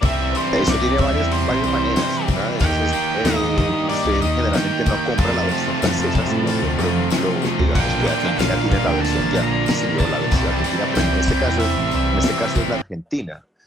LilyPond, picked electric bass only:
\new Staff \with { instrumentName = "Picked electric bass" } { \clef bass \time 4/4 \key c \mixolydian \tempo 4 = 93 c,8 r8 c,16 c,8 e,8 a,,16 c,8 r4 | ees,8 r8 ees,16 ees,8 g,8 c,16 ees,8 r4 | f,8 r8 f,16 f,8 a,8 d,16 f,8 r4 | bes,,8 r8 bes,,16 bes,,8 d,8 g,,16 bes,,8 r4 |
c,8 r8 c,16 c,8 e,8 a,,16 c,8 r4 | }